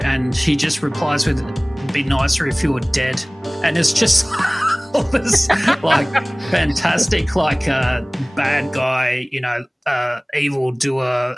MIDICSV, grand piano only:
0, 0, Header, 1, 2, 480
1, 0, Start_track
1, 0, Tempo, 625000
1, 8, Time_signature, 4, 2, 24, 8
1, 6785, End_track
2, 0, Start_track
2, 0, Title_t, "Grand piano"
2, 0, Program_c, 0, 0
2, 0, Control_c, 0, 64, 127
2, 0, Note_on_c, 0, 44, 74
2, 2, Note_on_c, 0, 56, 68
2, 9, Note_on_c, 0, 58, 69
2, 17, Note_on_c, 0, 60, 69
2, 18, Control_c, 0, 64, 0
2, 26, Note_on_c, 0, 67, 91
2, 142, Control_c, 0, 64, 127
2, 453, Note_off_c, 0, 44, 0
2, 457, Note_off_c, 0, 56, 0
2, 460, Note_off_c, 0, 58, 0
2, 464, Note_off_c, 0, 60, 0
2, 469, Note_off_c, 0, 67, 0
2, 702, Note_on_c, 0, 44, 89
2, 710, Note_on_c, 0, 56, 82
2, 718, Note_on_c, 0, 58, 84
2, 726, Note_on_c, 0, 60, 80
2, 734, Note_on_c, 0, 67, 95
2, 941, Note_off_c, 0, 44, 0
2, 945, Note_off_c, 0, 56, 0
2, 949, Note_off_c, 0, 58, 0
2, 953, Note_off_c, 0, 60, 0
2, 957, Note_off_c, 0, 67, 0
2, 1105, Note_on_c, 0, 44, 76
2, 1114, Note_on_c, 0, 56, 65
2, 1120, Note_on_c, 0, 58, 68
2, 1128, Note_on_c, 0, 60, 75
2, 1137, Note_on_c, 0, 67, 83
2, 1619, Note_off_c, 0, 44, 0
2, 1624, Note_off_c, 0, 56, 0
2, 1627, Note_off_c, 0, 58, 0
2, 1631, Note_off_c, 0, 60, 0
2, 1635, Note_off_c, 0, 67, 0
2, 1905, Note_on_c, 0, 43, 75
2, 1912, Note_on_c, 0, 55, 69
2, 1921, Note_on_c, 0, 58, 73
2, 1929, Note_on_c, 0, 62, 67
2, 1936, Note_on_c, 0, 69, 81
2, 1938, Control_c, 0, 64, 0
2, 2054, Control_c, 0, 64, 127
2, 2368, Note_off_c, 0, 43, 0
2, 2372, Note_off_c, 0, 55, 0
2, 2377, Note_off_c, 0, 58, 0
2, 2380, Note_off_c, 0, 62, 0
2, 2384, Note_off_c, 0, 69, 0
2, 2626, Note_on_c, 0, 43, 81
2, 2634, Note_on_c, 0, 55, 76
2, 2642, Note_on_c, 0, 58, 77
2, 2649, Note_on_c, 0, 62, 81
2, 2657, Note_on_c, 0, 69, 93
2, 2863, Note_off_c, 0, 43, 0
2, 2867, Note_off_c, 0, 55, 0
2, 2871, Note_off_c, 0, 58, 0
2, 2874, Note_off_c, 0, 62, 0
2, 2878, Note_off_c, 0, 69, 0
2, 3020, Note_on_c, 0, 43, 73
2, 3028, Note_on_c, 0, 55, 66
2, 3037, Note_on_c, 0, 57, 54
2, 3045, Note_on_c, 0, 62, 69
2, 3053, Note_on_c, 0, 69, 82
2, 3074, Note_off_c, 0, 57, 0
2, 3086, Note_on_c, 0, 58, 61
2, 3537, Note_off_c, 0, 43, 0
2, 3541, Note_off_c, 0, 55, 0
2, 3549, Note_off_c, 0, 62, 0
2, 3553, Note_off_c, 0, 69, 0
2, 3570, Note_off_c, 0, 58, 0
2, 3834, Note_on_c, 0, 44, 76
2, 3842, Note_on_c, 0, 56, 70
2, 3849, Note_on_c, 0, 58, 68
2, 3857, Note_on_c, 0, 60, 67
2, 3859, Control_c, 0, 64, 0
2, 3865, Note_on_c, 0, 67, 86
2, 3983, Control_c, 0, 64, 127
2, 4293, Note_off_c, 0, 44, 0
2, 4297, Note_off_c, 0, 56, 0
2, 4300, Note_off_c, 0, 58, 0
2, 4304, Note_off_c, 0, 60, 0
2, 4309, Note_off_c, 0, 67, 0
2, 4541, Note_on_c, 0, 44, 87
2, 4549, Note_on_c, 0, 56, 79
2, 4557, Note_on_c, 0, 58, 78
2, 4565, Note_on_c, 0, 60, 79
2, 4574, Note_on_c, 0, 67, 93
2, 4781, Note_off_c, 0, 44, 0
2, 4784, Note_off_c, 0, 56, 0
2, 4789, Note_off_c, 0, 58, 0
2, 4793, Note_off_c, 0, 60, 0
2, 4797, Note_off_c, 0, 67, 0
2, 4945, Note_on_c, 0, 44, 77
2, 4953, Note_on_c, 0, 56, 65
2, 4961, Note_on_c, 0, 58, 65
2, 4968, Note_on_c, 0, 60, 70
2, 4977, Note_on_c, 0, 67, 82
2, 5459, Note_off_c, 0, 44, 0
2, 5463, Note_off_c, 0, 56, 0
2, 5467, Note_off_c, 0, 58, 0
2, 5471, Note_off_c, 0, 60, 0
2, 5475, Note_off_c, 0, 67, 0
2, 5744, Note_on_c, 0, 43, 76
2, 5751, Note_on_c, 0, 55, 68
2, 5760, Note_on_c, 0, 58, 72
2, 5768, Note_on_c, 0, 62, 70
2, 5776, Control_c, 0, 64, 0
2, 5776, Note_on_c, 0, 69, 81
2, 5924, Control_c, 0, 64, 127
2, 6208, Note_off_c, 0, 43, 0
2, 6212, Note_off_c, 0, 55, 0
2, 6216, Note_off_c, 0, 58, 0
2, 6220, Note_off_c, 0, 62, 0
2, 6224, Note_off_c, 0, 69, 0
2, 6464, Note_on_c, 0, 43, 85
2, 6472, Note_on_c, 0, 55, 80
2, 6480, Note_on_c, 0, 58, 80
2, 6488, Note_on_c, 0, 62, 83
2, 6496, Note_on_c, 0, 69, 93
2, 6702, Note_off_c, 0, 43, 0
2, 6706, Note_off_c, 0, 55, 0
2, 6710, Note_off_c, 0, 58, 0
2, 6714, Note_off_c, 0, 62, 0
2, 6718, Note_off_c, 0, 69, 0
2, 6785, End_track
0, 0, End_of_file